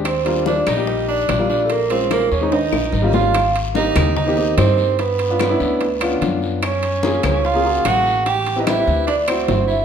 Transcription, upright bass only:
\new Staff \with { instrumentName = "Upright bass" } { \clef bass \time 4/4 \key aes \lydian \tempo 4 = 146 ees,4. bes,,4. bes,,4~ | bes,,4. ees,4 bes,,8 aes,,4~ | aes,,4. ees,4. g,4~ | g,4. d,4. ges,4~ |
ges,4. des,4. a,,4~ | a,,4. d,4. g,,4 | }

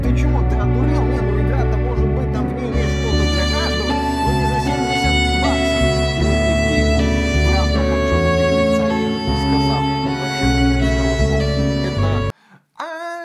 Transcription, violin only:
\new Staff \with { instrumentName = "Violin" } { \time 4/4 \key d \major \tempo 4 = 78 r2. r8 d''8~ | d''4 a''4 fis''4 e''4 | e''4 d''4 cis''4. a'8~ | a'4 fis''4 e''8. d''8. cis''8 | }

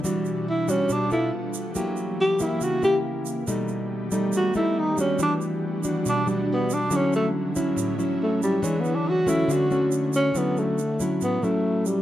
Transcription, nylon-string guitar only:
\new Staff \with { instrumentName = "Nylon-string guitar" } { \time 4/4 \key d \major \tempo 4 = 140 << { <g d' fis'>4 r8 <g d' fis'>4 <b f' a'>4. | <ais e' g'>4. <ais e' g'>4 <ais e' g'>4. | <g a dis'>4. <g a dis'>4 <g a dis'>4 <g d' fis'>8~ | <g d' fis'>4. <g d' fis'>4 <g d' fis'>4. |
<fis cis' e'>4. <fis cis' e'>4 <fis cis' e'>4. | <d' gis' cis''>4. <a cis' fis'>4 <a cis' fis'>4. | <fis cis' e'>4 r8 <fis cis' e'>4 <fis cis' e'>4. | } \\ { e2 b,4 r4 | fis2 cis2 | b,2 r2 | e2 b,2 |
d2 a,2 | e2 d2 | d2 a,2 | } >> }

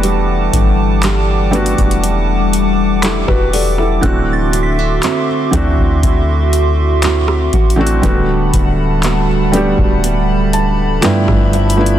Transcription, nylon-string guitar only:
\new Staff \with { instrumentName = "Nylon-string guitar" } { \time 4/4 \key g \major \tempo 4 = 60 <e g'>8 d'8 <a d' g'>8 g'8 d'4 <a d' g'>8 g'8 | <d fis'>8 d'16 e'16 <c' e' fis'>8 fis'8 e'4 <c' e' fis'>8 fis'8 | <d fis'>8 b8 <a b fis'>8 fis'8 b4 g,8 e'8 | }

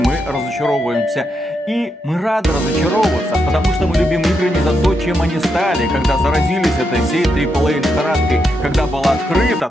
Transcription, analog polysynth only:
\new Staff \with { instrumentName = "Analog polysynth" } { \time 4/4 \key d \minor \tempo 4 = 100 r1 | \key ees \minor <ges bes ees' ges' bes'>4. r2 <f bes d' f' bes'>8~ | <f bes d' f' bes'>4 r2 r8 <f bes d' f' bes'>8 | <ges bes ees' ges' bes'>4. r2 <ges bes ees' ges' bes'>8 | }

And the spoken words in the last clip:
мы разочаровываемся. И мы рады разочаровываться, потому что мы любим игры не за то, чем они стали, когда заразились этой всей AAA лихорадкой, когда была открыта